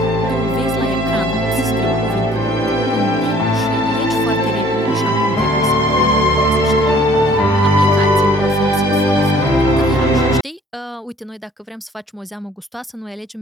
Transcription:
Already playing: double bass section A1, grand piano A2 E3 C4, cello section A2, viola section C4 E4, french horn section A4, violin section C5 A5, flute section A5
0.02 grand piano G4
0.25 french horn section G4, viola section G4, grand piano C5, violin section E5, flute section E5
0.55 grand piano G4
0.76 french horn section F#4
0.81 grand piano C4
1.07 grand piano E3
1.31 grand piano A2, viola section C4 A4, violin section C5
1.57 grand piano C4
1.81 grand piano E3, viola section D4
2.09 grand piano G4
2.32 french horn section E4, violin section B4 E5 G5, grand piano C5, flute section G5
2.62 grand piano G4
2.83 grand piano C4, french horn section D4
3.14 grand piano E3
3.37 grand piano A2, viola section C4 E4, french horn section C4, violin section A4 A5, flute section A5
3.66 grand piano E3
3.90 grand piano C4, french horn section E4
4.14 grand piano A4
4.38 viola section C4, french horn section F#4, grand piano C5, violin section E5
4.64 grand piano A4
4.87 grand piano C4, french horn section G4, flute section B5, violin section B5
5.13 grand piano E3
5.36 cello section D2, grand piano D2, double bass section D2, viola section F#4, french horn section A4, violin section A4 D5 C6, flute section C6
5.62 grand piano A2
5.87 grand piano D4, violin section A4, french horn section B4
6.12 grand piano A4
6.36 viola section A4, french horn section A4, grand piano D5, violin section E5
6.62 grand piano A4
6.87 grand piano D4, violin section F#5 A5, flute section A5
7.14 grand piano A2
7.36 double bass section G1, cello section G2, grand piano G2, viola section D4 G4, french horn section G4, violin section D5 B5, flute section B5
7.64 grand piano D3
7.87 grand piano D4, viola section F#4
8.13 grand piano B4
8.37 viola section D4 G4, violin section B4 D5 G5, french horn section B4, grand piano D5, flute section G5
8.64 grand piano B4
8.90 french horn section D4, grand piano D4, violin section B4
9.17 grand piano D3
9.40 double bass section C2, grand piano C2, cello section C3, viola section C4 E4, french horn section E4, violin section C5 E5
9.68 grand piano G2
9.91 viola section B3, grand piano C4, french horn section F#4
10.17 grand piano B4

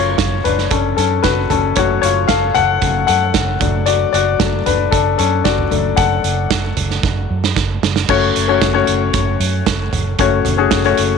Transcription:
Already playing: fingered electric bass F#1, grand piano F#3 A3 C#4 F4 C#5
0.18 fingered electric bass F#1, kick, snare, closed hi-hat
0.44 fingered electric bass F#1, grand piano D4 B4, closed hi-hat, floor tom
0.58 snare
0.70 fingered electric bass F#1, grand piano C#4 A4, kick, closed hi-hat
0.97 fingered electric bass F#2, grand piano C#4 A4, closed hi-hat
1.23 fingered electric bass F#1, grand piano F#4 B4, kick, snare, closed hi-hat
1.50 fingered electric bass F#1, grand piano C#4 A4, closed hi-hat, floor tom
1.76 fingered electric bass F#1, grand piano F#3 A3 C#4 F#4 C#5, kick, closed hi-hat
2.02 fingered electric bass F#1, grand piano F4 C#5, closed hi-hat
2.28 fingered electric bass F#1, grand piano A4 F5, kick, snare, closed hi-hat
2.54 fingered electric bass F#1, grand piano A4 F#5, closed hi-hat, floor tom
2.82 fingered electric bass F#1, grand piano F#3 A3 C#4, kick, closed hi-hat
3.07 fingered electric bass F#2, grand piano A4 F#5, closed hi-hat
3.34 fingered electric bass F#1, kick, snare, closed hi-hat
3.60 fingered electric bass F#1, grand piano F#3 A3 D4, kick, closed hi-hat, floor tom
3.86 grand piano F#4 D5, closed hi-hat
4.13 fingered electric bass F#1, grand piano F#4 D5, closed hi-hat
4.39 fingered electric bass F#1, grand piano F#3 A3 D4, kick, snare, closed hi-hat
4.66 fingered electric bass F#1, grand piano D4 B4, closed hi-hat, floor tom
4.91 fingered electric bass F#1, grand piano D4 A4, kick, closed hi-hat
5.18 fingered electric bass F#2, grand piano C#4 A4, closed hi-hat
5.44 fingered electric bass F#1, grand piano F#4 D5, kick, snare, closed hi-hat
5.58 floor tom
5.71 fingered electric bass F#1, grand piano F#3 A3 D4, closed hi-hat, floor tom
5.96 fingered electric bass F#1, grand piano A4 F#5, kick, closed hi-hat
6.24 fingered electric bass F#1, closed hi-hat
6.51 fingered electric bass F#1, kick, snare, closed hi-hat
6.77 fingered electric bass F#1, closed hi-hat, floor tom
6.91 snare
7.03 fingered electric bass F#1, kick, snare
7.30 fingered electric bass F#2
7.44 snare
7.56 fingered electric bass F#1, kick, snare
7.83 fingered electric bass F#1, snare
7.96 snare
8.09 fingered electric bass F#1, grand piano A3 C#4 F#4 C#5, kick, crash
8.36 fingered electric bass F#1, closed hi-hat
8.48 grand piano A3 C#4 F#4 C#5
8.62 fingered electric bass F#1, kick, snare, closed hi-hat
8.73 grand piano A3 C#4 F#4 C#5
8.87 fingered electric bass F#1, closed hi-hat
9.14 fingered electric bass F#1, kick, closed hi-hat
9.40 fingered electric bass F#2, closed hi-hat
9.66 fingered electric bass F#1, kick, snare, closed hi-hat
9.93 fingered electric bass F#1, closed hi-hat, floor tom
10.19 fingered electric bass F#1, grand piano A3 C#4 F#4 C#5, kick, closed hi-hat
10.45 fingered electric bass F#1, closed hi-hat, floor tom
10.57 grand piano A3 C#4 F#4 G#4
10.71 fingered electric bass F#1, kick, snare, closed hi-hat
10.84 grand piano A3 C#4 F#4 C#5, closed hi-hat
10.97 fingered electric bass F#1, closed hi-hat

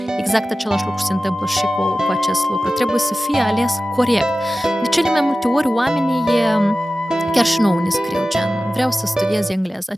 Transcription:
Already playing: nylon-string guitar G3 B3
0.08 nylon-string guitar D5 F#5
0.29 nylon-string guitar E5 G5
0.71 nylon-string guitar G2 F#5 A5, flute C6
1.57 nylon-string guitar D5 F#5
1.99 nylon-string guitar F#3 D4 C5 E5
2.66 nylon-string guitar A4 C5
2.89 nylon-string guitar B4 D5
3.33 nylon-string guitar G2 E5 G5, flute B5
4.21 nylon-string guitar C5 E5
4.57 nylon-string guitar F#5
4.64 nylon-string guitar G3 E4 B4 E5
5.05 nylon-string guitar D5 F#5
5.86 nylon-string guitar E3 B4 E5, flute B5
6.27 nylon-string guitar B4 D5
7.11 nylon-string guitar G3 E4 B4 E5
7.94 nylon-string guitar G4 B4
8.15 nylon-string guitar B4 D5
8.34 nylon-string guitar A2 C5 E5
9.17 nylon-string guitar B4 D5

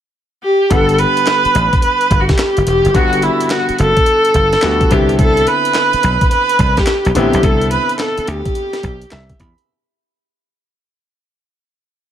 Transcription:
0.44 viola G4
0.70 slap bass G1, grand piano D3 G3 B3 F#5, viola A4, kick, closed hi-hat
0.89 closed hi-hat
0.98 viola B4, closed hi-hat
1.17 closed hi-hat
1.27 snare, clap, closed hi-hat
1.45 muted slap bass stroke, closed hi-hat
1.55 slap bass A1, closed hi-hat
1.73 kick, closed hi-hat
1.82 viola B4, closed hi-hat
2.01 closed hi-hat
2.11 slap bass G1, kick, closed hi-hat
2.21 viola F#4
2.29 viola G4, kick, snare, closed hi-hat
2.38 snare, clap, closed hi-hat
2.57 slap bass F#1, closed hi-hat
2.67 slap bass E1, viola G4, closed hi-hat
2.85 slap bass F#1, closed hi-hat
2.94 slap bass G1, grand piano D3 G3 B3 F#4, viola F#4, kick, closed hi-hat
3.13 closed hi-hat
3.22 viola E4, closed hi-hat
3.41 closed hi-hat
3.50 viola F#4, snare, clap, closed hi-hat
3.69 muted slap bass stroke, closed hi-hat
3.79 slap bass F#1, viola A4, closed hi-hat
3.97 kick, closed hi-hat
4.06 closed hi-hat
4.25 closed hi-hat
4.34 slap bass G1, kick, closed hi-hat
4.53 snare, closed hi-hat
4.62 slap bass D2, grand piano D3 G3 B3 F#4, snare, clap, closed hi-hat
4.81 kick, closed hi-hat
4.91 slap bass C2, grand piano D3 B3 C4 E4, viola G4, kick, closed hi-hat
5.09 closed hi-hat
5.19 viola A4, kick, closed hi-hat
5.37 closed hi-hat
5.47 viola B4, closed hi-hat
5.65 closed hi-hat
5.75 snare, clap, closed hi-hat
5.93 muted slap bass stroke, closed hi-hat
6.03 slap bass B1, closed hi-hat
6.21 kick, closed hi-hat
6.31 viola B4, closed hi-hat
6.49 closed hi-hat
6.59 slap bass C2, kick, closed hi-hat
6.77 viola G4, kick, snare, closed hi-hat
6.87 snare, clap, closed hi-hat
7.05 slap bass B1, closed hi-hat
7.15 slap bass A1, grand piano D3 B3 C4 E4, viola G4, closed hi-hat
7.33 slap bass B1, closed hi-hat
7.43 slap bass C2, viola A4, kick, closed hi-hat
7.61 closed hi-hat
7.71 viola B4, closed hi-hat
7.89 closed hi-hat
7.99 viola A4, snare, clap, closed hi-hat
8.18 muted slap bass stroke, closed hi-hat
8.27 slap bass D2, viola G4, closed hi-hat
8.45 kick, closed hi-hat
8.55 closed hi-hat
8.73 snare, closed hi-hat
8.83 slap bass B1, kick, closed hi-hat
9.02 closed hi-hat
9.11 slap bass C2, grand piano E5, snare, clap, closed hi-hat
9.29 kick, closed hi-hat
9.40 slap bass E2, grand piano B5, kick, closed hi-hat
9.58 closed hi-hat

